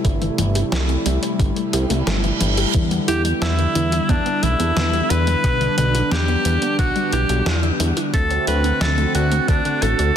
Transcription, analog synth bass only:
0.05 0.30 G1 medium
0.38 0.63 G1 medium
0.72 0.97 C2 medium
1.06 1.18 C2 medium
1.39 1.52 G1 loud
1.73 1.86 C2 medium
1.90 2.03 C2 medium
2.07 2.32 G1 loud
2.41 2.66 G1 medium
2.74 2.99 E2 loud
3.08 3.33 E2 medium
3.42 3.67 E2 medium
3.76 4.01 E2 medium
4.09 4.22 E2 medium
4.43 4.55 B1 medium
4.60 4.72 E2 medium
4.77 5.02 E2 medium
5.10 5.35 E2 medium
5.44 5.69 B1 medium
5.78 6.03 B1 medium
6.11 6.36 E2 medium
6.45 6.58 E2 medium
6.79 6.91 B1 medium
7.12 7.25 B1 medium
7.29 7.42 B1 loud
7.46 7.71 E2 medium
7.80 7.92 E2 medium
8.14 8.39 D2 loud
8.47 8.72 D2 medium
8.81 9.06 D2 medium
9.15 9.40 D2 medium
9.48 9.61 D2 medium
9.82 9.95 A1 medium
9.99 10.12 D2 medium

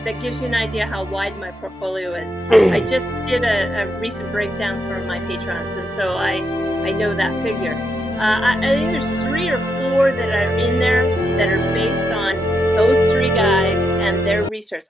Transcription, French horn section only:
2.02 3.07 F4 medium
3.11 3.45 D4 medium
3.46 4.14 C4 soft
4.14 5.81 A#3 medium
6.17 7.13 E4 medium
7.18 7.50 C4 medium
7.49 8.15 A#3 medium
8.15 9.83 A3 medium
10.15 11.13 A4 loud
11.16 11.52 F4 loud
11.52 12.32 E4 medium
12.32 13.39 A4 loud
13.38 13.73 G4 loud
13.72 14.42 F4 medium
14.43 14.49 D#4 loud

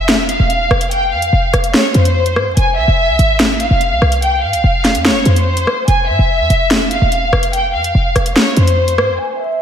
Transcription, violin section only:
0.00 0.25 E5 loud
0.29 0.88 F5 medium
0.92 1.08 G5 loud
1.12 1.70 F5 medium
1.74 1.91 C#5 medium
1.95 2.53 C5 medium
2.57 2.74 G#5 loud
2.78 3.56 E5 loud
3.61 4.19 F5 medium
4.22 4.39 G5 loud
4.43 5.01 F5 medium
5.05 5.22 C#5 medium
5.26 5.84 C5 medium
5.88 6.05 G#5 loud
6.08 6.87 E5 loud
6.91 7.50 F5 medium
7.54 7.70 G5 loud
7.74 8.33 F5 medium
8.36 8.53 C#5 medium
8.57 9.15 C5 medium
9.19 9.36 G#5 medium
9.40 9.62 E5 loud

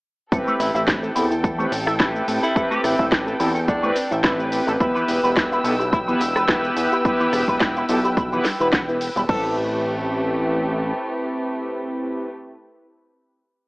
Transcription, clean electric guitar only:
0.32 0.36 A4 medium
0.47 0.53 A3 loud
0.75 0.81 E5 medium
1.03 1.09 A4 medium
1.15 1.27 E4 medium
1.31 1.35 A4 medium
1.44 1.48 A4 medium
1.58 1.65 A3 loud
1.86 1.93 E5 medium
1.99 2.07 E4 medium
2.42 2.47 A4 medium
2.55 2.60 A4 medium
2.70 2.77 A3 loud
2.99 3.06 E5 medium
3.27 3.33 A4 medium
3.40 3.51 E4 medium
3.55 3.59 A4 medium
3.68 3.73 A4 medium
3.83 3.90 A3 loud
4.11 4.18 E5 medium
4.24 4.32 E4 medium
4.67 4.71 A4 medium
4.80 4.85 E4 medium
4.95 5.02 E3 loud
5.23 5.30 B4 medium
5.52 5.58 E4 medium
5.65 5.76 B3 medium
5.79 5.83 E4 medium
5.93 5.97 E4 medium
6.08 6.14 E3 loud
6.36 6.42 B4 medium
6.49 6.56 B3 medium
6.92 6.96 E4 medium
7.05 7.10 E4 medium
7.20 7.26 E3 loud
7.48 7.55 B4 medium
7.77 7.83 E4 medium
7.89 8.00 B3 medium
8.05 8.08 E4 medium
8.18 8.22 E4 medium
8.32 8.39 E3 loud
8.60 8.67 B4 medium
8.73 8.81 B3 medium
9.16 9.20 E4 medium
9.29 9.55 A4 loud

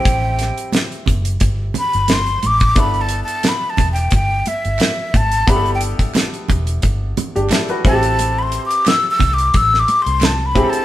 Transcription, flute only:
0.00 0.71 G5 medium
1.79 2.14 B5 loud
2.13 2.48 C6 medium
2.47 2.81 D6 loud
2.80 3.03 B5 loud
3.01 3.23 A5 medium
3.24 3.50 A5 medium
3.48 3.71 B5 medium
3.70 3.91 A5 medium
3.93 4.12 G5 medium
4.15 4.49 G5 loud
4.48 5.18 E5 medium
5.16 5.51 A5 medium
5.50 5.71 B5 medium
5.75 5.82 G5 medium
7.87 8.40 A5 loud
8.39 8.44 B5 medium
8.43 8.64 C6 loud
8.66 8.89 D6 loud
8.88 9.09 E6 loud
9.11 9.35 E6 loud
9.34 9.58 D6 medium
9.57 9.81 E6 loud
9.79 10.04 D6 loud
10.02 10.26 C6 loud
10.25 10.47 A5 medium
10.46 10.71 B5 loud
10.70 10.84 A5 loud

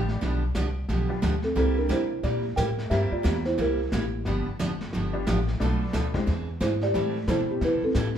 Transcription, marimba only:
1.44 1.56 C4 medium
1.44 1.56 A4 medium
1.57 1.77 C4 medium
1.57 1.76 A4 loud
1.78 1.90 D4 medium
1.78 1.91 A#4 medium
1.92 2.22 E4 medium
1.92 2.25 C5 medium
2.24 2.55 G4 medium
2.24 2.58 D5 medium
2.56 2.89 A#4 medium
2.56 2.91 G5 medium
2.90 3.11 G4 medium
2.90 3.10 E5 loud
3.12 3.43 F4 medium
3.12 3.47 D5 medium
3.46 3.58 E4 medium
3.46 3.59 C5 medium
3.60 3.91 E4 medium
3.60 3.91 A#4 medium
3.94 4.25 A#3 medium
3.94 4.56 G4 medium
6.61 6.81 E4 medium
6.61 6.83 C5 medium
6.83 7.26 G4 medium
6.83 7.26 D5 loud
7.30 7.49 E4 medium
7.30 7.51 C5 loud
7.51 7.62 B3 medium
7.51 7.62 G4 medium
7.65 7.83 E4 medium
7.65 7.83 B4 medium
7.84 8.15 C4 medium
7.84 8.17 A4 medium

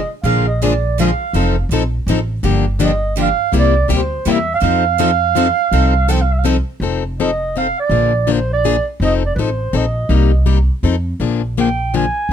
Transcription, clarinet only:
0.24 0.45 F5 loud
0.47 0.60 D#5 medium
0.62 0.95 D5 medium
1.00 1.67 F5 medium
2.83 3.15 D#5 medium
3.20 3.52 F5 medium
3.57 3.89 D5 loud
3.95 4.32 C5 medium
4.30 4.50 E5 medium
4.54 6.12 F5 loud
6.10 6.23 G5 medium
6.21 6.34 F5 medium
6.33 6.40 E5 medium
6.39 6.45 F5 medium
7.20 7.53 D#5 medium
7.58 7.77 F5 medium
7.79 8.33 D5 medium
8.31 8.52 C5 medium
8.53 8.85 D5 medium
9.04 9.13 D#5 loud
9.25 9.32 D5 medium
9.35 9.41 B4 medium
9.40 9.78 C5 medium
9.76 10.48 D#5 medium
11.60 11.98 G5 loud
11.96 12.33 G#5 loud

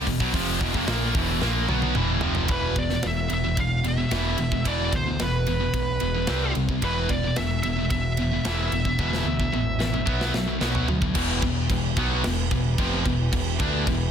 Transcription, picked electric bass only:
0.07 0.20 E1 medium
0.20 0.33 B1 medium
0.34 0.59 F1 loud
0.61 0.74 E1 medium
0.74 0.87 F1 medium
0.87 1.13 A#1 medium
1.15 1.40 E1 medium
1.41 1.67 A#1 medium
1.68 1.94 B1 loud
1.96 2.21 E1 loud
2.23 2.48 F1 medium
2.49 2.96 E1 medium
3.04 3.27 E1 medium
3.30 3.54 E1 medium
3.58 4.04 E1 medium
4.11 4.35 E1 medium
4.38 4.62 E1 medium
4.66 4.89 E1 medium
4.92 5.16 D2 medium
5.20 5.67 E1 medium
5.74 5.97 B1 medium
6.01 6.25 E1 medium
6.29 6.52 C2 medium
6.56 6.79 C2 medium
6.83 7.30 E1 medium
7.37 7.61 E1 medium
7.64 7.87 E1 medium
7.90 8.38 E1 medium
8.45 8.68 E1 medium
8.71 8.95 E1 medium
8.99 9.22 E1 medium
9.25 9.49 D2 medium
9.53 10.00 A1 medium
10.07 10.31 B1 medium
10.34 10.58 B1 medium
10.61 10.85 B1 medium
10.88 11.12 D2 medium
11.15 11.41 E1 medium
11.43 11.68 E1 medium
11.70 11.95 E1 medium
11.97 12.23 B1 medium
12.25 12.50 E1 medium
12.51 12.77 E1 medium
12.79 13.04 F1 loud
13.05 13.31 E1 medium
13.33 13.58 E1 medium
13.60 13.85 D2 loud
13.87 14.10 E1 medium

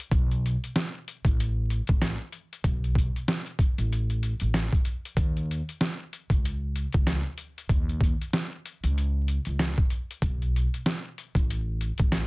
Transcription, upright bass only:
0.12 0.55 B1 loud
1.25 1.79 A1 loud
1.89 2.16 A1 medium
2.64 3.07 B1 loud
3.78 4.32 A1 medium
4.41 4.68 A1 medium
5.17 5.60 D#2 loud
6.30 6.84 C#2 medium
6.94 7.21 C#2 medium
7.70 8.13 D#2 loud
8.84 9.37 C#2 medium
9.47 9.73 C#2 medium
10.22 10.65 B1 loud
11.35 11.89 A1 loud
12.00 12.26 A1 medium

